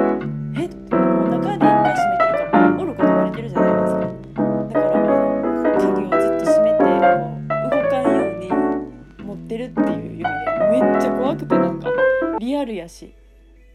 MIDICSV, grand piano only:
0, 0, Header, 1, 2, 480
1, 0, Start_track
1, 0, Key_signature, 4, "minor"
1, 0, Tempo, 345026
1, 319, Time_signature, 4, 2, 24, 8
1, 17224, End_track
2, 0, Start_track
2, 0, Title_t, "Grand piano"
2, 0, Program_c, 0, 0
2, 1274, Note_on_c, 0, 59, 66
2, 1275, Note_on_c, 0, 54, 69
2, 1286, Note_on_c, 0, 60, 64
2, 1291, Note_on_c, 0, 64, 79
2, 2006, Note_off_c, 0, 59, 0
2, 2007, Note_off_c, 0, 54, 0
2, 2012, Note_off_c, 0, 60, 0
2, 2015, Note_off_c, 0, 64, 0
2, 2235, Note_on_c, 0, 52, 67
2, 2238, Note_on_c, 0, 56, 60
2, 2243, Note_on_c, 0, 59, 59
2, 2254, Note_on_c, 0, 63, 77
2, 2274, Note_on_c, 0, 80, 82
2, 2518, Note_off_c, 0, 52, 0
2, 2520, Note_off_c, 0, 56, 0
2, 2522, Note_off_c, 0, 59, 0
2, 2528, Note_off_c, 0, 63, 0
2, 2560, Note_off_c, 0, 80, 0
2, 2569, Note_on_c, 0, 78, 91
2, 2722, Note_off_c, 0, 78, 0
2, 2752, Note_on_c, 0, 77, 75
2, 3039, Note_off_c, 0, 77, 0
2, 3057, Note_on_c, 0, 76, 103
2, 3206, Note_off_c, 0, 76, 0
2, 3249, Note_on_c, 0, 74, 80
2, 3515, Note_on_c, 0, 54, 85
2, 3522, Note_on_c, 0, 62, 87
2, 3524, Note_on_c, 0, 56, 77
2, 3531, Note_on_c, 0, 65, 93
2, 3663, Note_off_c, 0, 54, 0
2, 3666, Note_off_c, 0, 62, 0
2, 3667, Note_off_c, 0, 56, 0
2, 3670, Note_off_c, 0, 65, 0
2, 4127, Note_off_c, 0, 74, 0
2, 4165, Note_on_c, 0, 54, 70
2, 4170, Note_on_c, 0, 57, 56
2, 4176, Note_on_c, 0, 61, 66
2, 4180, Note_on_c, 0, 63, 78
2, 4442, Note_off_c, 0, 54, 0
2, 4444, Note_off_c, 0, 57, 0
2, 4447, Note_off_c, 0, 61, 0
2, 4449, Note_off_c, 0, 63, 0
2, 4944, Note_on_c, 0, 54, 69
2, 4953, Note_on_c, 0, 57, 67
2, 4960, Note_on_c, 0, 60, 61
2, 4970, Note_on_c, 0, 63, 72
2, 5560, Note_off_c, 0, 54, 0
2, 5564, Note_off_c, 0, 57, 0
2, 5568, Note_off_c, 0, 60, 0
2, 5572, Note_off_c, 0, 63, 0
2, 6086, Note_on_c, 0, 52, 48
2, 6093, Note_on_c, 0, 56, 43
2, 6101, Note_on_c, 0, 59, 49
2, 6103, Note_on_c, 0, 63, 53
2, 6362, Note_off_c, 0, 52, 0
2, 6366, Note_off_c, 0, 56, 0
2, 6370, Note_off_c, 0, 59, 0
2, 6371, Note_off_c, 0, 63, 0
2, 6602, Note_on_c, 0, 75, 69
2, 6605, Note_on_c, 0, 63, 55
2, 6605, Note_on_c, 0, 71, 55
2, 6610, Note_on_c, 0, 68, 52
2, 6865, Note_on_c, 0, 52, 63
2, 6869, Note_off_c, 0, 75, 0
2, 6875, Note_on_c, 0, 56, 54
2, 6877, Note_on_c, 0, 59, 59
2, 6890, Note_on_c, 0, 75, 67
2, 7028, Note_off_c, 0, 63, 0
2, 7028, Note_off_c, 0, 71, 0
2, 7031, Note_off_c, 0, 68, 0
2, 7069, Note_on_c, 0, 73, 69
2, 7070, Note_on_c, 0, 61, 50
2, 7075, Note_on_c, 0, 68, 56
2, 7076, Note_on_c, 0, 64, 50
2, 7481, Note_off_c, 0, 52, 0
2, 7486, Note_off_c, 0, 56, 0
2, 7487, Note_off_c, 0, 59, 0
2, 7493, Note_off_c, 0, 75, 0
2, 7500, Note_off_c, 0, 73, 0
2, 7501, Note_off_c, 0, 61, 0
2, 7503, Note_off_c, 0, 68, 0
2, 7504, Note_off_c, 0, 64, 0
2, 7556, Note_on_c, 0, 71, 58
2, 7558, Note_on_c, 0, 64, 47
2, 7563, Note_on_c, 0, 59, 57
2, 7570, Note_on_c, 0, 68, 57
2, 7831, Note_off_c, 0, 68, 0
2, 7832, Note_off_c, 0, 71, 0
2, 7841, Note_off_c, 0, 64, 0
2, 7844, Note_off_c, 0, 59, 0
2, 7851, Note_on_c, 0, 68, 65
2, 7853, Note_on_c, 0, 71, 69
2, 7856, Note_on_c, 0, 75, 75
2, 7857, Note_on_c, 0, 63, 66
2, 8002, Note_on_c, 0, 55, 62
2, 8003, Note_off_c, 0, 68, 0
2, 8003, Note_off_c, 0, 71, 0
2, 8005, Note_off_c, 0, 75, 0
2, 8006, Note_off_c, 0, 63, 0
2, 8007, Note_on_c, 0, 59, 55
2, 8013, Note_on_c, 0, 62, 47
2, 8017, Note_on_c, 0, 66, 63
2, 8281, Note_off_c, 0, 55, 0
2, 8283, Note_off_c, 0, 59, 0
2, 8286, Note_off_c, 0, 62, 0
2, 8288, Note_off_c, 0, 66, 0
2, 8510, Note_on_c, 0, 67, 62
2, 8513, Note_on_c, 0, 71, 57
2, 8513, Note_on_c, 0, 76, 88
2, 8515, Note_on_c, 0, 64, 65
2, 8941, Note_off_c, 0, 67, 0
2, 8942, Note_off_c, 0, 71, 0
2, 8942, Note_off_c, 0, 76, 0
2, 8943, Note_off_c, 0, 64, 0
2, 8992, Note_on_c, 0, 75, 75
2, 8994, Note_on_c, 0, 63, 61
2, 9422, Note_off_c, 0, 75, 0
2, 9423, Note_off_c, 0, 63, 0
2, 9446, Note_on_c, 0, 55, 59
2, 9448, Note_on_c, 0, 60, 50
2, 9453, Note_on_c, 0, 61, 52
2, 9461, Note_on_c, 0, 65, 61
2, 9466, Note_on_c, 0, 73, 69
2, 9468, Note_on_c, 0, 67, 52
2, 9475, Note_on_c, 0, 69, 56
2, 9723, Note_off_c, 0, 55, 0
2, 9724, Note_off_c, 0, 60, 0
2, 9726, Note_off_c, 0, 61, 0
2, 9730, Note_off_c, 0, 65, 0
2, 9749, Note_off_c, 0, 73, 0
2, 9756, Note_off_c, 0, 67, 0
2, 9760, Note_off_c, 0, 69, 0
2, 9768, Note_on_c, 0, 77, 85
2, 9770, Note_on_c, 0, 73, 67
2, 9774, Note_on_c, 0, 72, 72
2, 9777, Note_on_c, 0, 65, 65
2, 9863, Note_off_c, 0, 77, 0
2, 9864, Note_off_c, 0, 73, 0
2, 9867, Note_off_c, 0, 72, 0
2, 9869, Note_off_c, 0, 65, 0
2, 10436, Note_on_c, 0, 76, 75
2, 10720, Note_off_c, 0, 76, 0
2, 10736, Note_on_c, 0, 74, 92
2, 10885, Note_off_c, 0, 74, 0
2, 10899, Note_on_c, 0, 73, 72
2, 11191, Note_on_c, 0, 61, 56
2, 11192, Note_on_c, 0, 57, 73
2, 11198, Note_on_c, 0, 64, 61
2, 11210, Note_on_c, 0, 66, 68
2, 11335, Note_off_c, 0, 73, 0
2, 11340, Note_off_c, 0, 61, 0
2, 11341, Note_off_c, 0, 57, 0
2, 11344, Note_off_c, 0, 64, 0
2, 11350, Note_off_c, 0, 66, 0
2, 11394, Note_on_c, 0, 74, 74
2, 11822, Note_off_c, 0, 74, 0
2, 11829, Note_on_c, 0, 57, 56
2, 11834, Note_on_c, 0, 61, 46
2, 11840, Note_on_c, 0, 66, 64
2, 11845, Note_on_c, 0, 62, 47
2, 12113, Note_off_c, 0, 57, 0
2, 12116, Note_off_c, 0, 61, 0
2, 12119, Note_off_c, 0, 66, 0
2, 12122, Note_off_c, 0, 62, 0
2, 13587, Note_on_c, 0, 56, 54
2, 13592, Note_on_c, 0, 59, 46
2, 13601, Note_on_c, 0, 61, 45
2, 13603, Note_on_c, 0, 63, 61
2, 13737, Note_off_c, 0, 56, 0
2, 13740, Note_off_c, 0, 59, 0
2, 13744, Note_off_c, 0, 61, 0
2, 13746, Note_off_c, 0, 63, 0
2, 14250, Note_on_c, 0, 78, 84
2, 14546, Note_off_c, 0, 78, 0
2, 14560, Note_on_c, 0, 76, 74
2, 14716, Note_off_c, 0, 76, 0
2, 14752, Note_on_c, 0, 75, 68
2, 15031, Note_on_c, 0, 56, 62
2, 15038, Note_on_c, 0, 59, 59
2, 15040, Note_on_c, 0, 66, 72
2, 15041, Note_on_c, 0, 61, 60
2, 15180, Note_off_c, 0, 75, 0
2, 15226, Note_on_c, 0, 76, 67
2, 15643, Note_off_c, 0, 56, 0
2, 15646, Note_off_c, 0, 59, 0
2, 15647, Note_off_c, 0, 61, 0
2, 15647, Note_off_c, 0, 66, 0
2, 15657, Note_off_c, 0, 76, 0
2, 15998, Note_on_c, 0, 54, 63
2, 16001, Note_on_c, 0, 59, 57
2, 16014, Note_on_c, 0, 60, 61
2, 16018, Note_on_c, 0, 64, 72
2, 16143, Note_off_c, 0, 54, 0
2, 16144, Note_off_c, 0, 59, 0
2, 16151, Note_off_c, 0, 60, 0
2, 16153, Note_off_c, 0, 64, 0
2, 16494, Note_on_c, 0, 71, 79
2, 16643, Note_off_c, 0, 71, 0
2, 16665, Note_on_c, 0, 72, 89
2, 16953, Note_off_c, 0, 72, 0
2, 16991, Note_on_c, 0, 64, 60
2, 17132, Note_off_c, 0, 64, 0
2, 17156, Note_on_c, 0, 69, 64
2, 17224, Note_off_c, 0, 69, 0
2, 17224, End_track
0, 0, End_of_file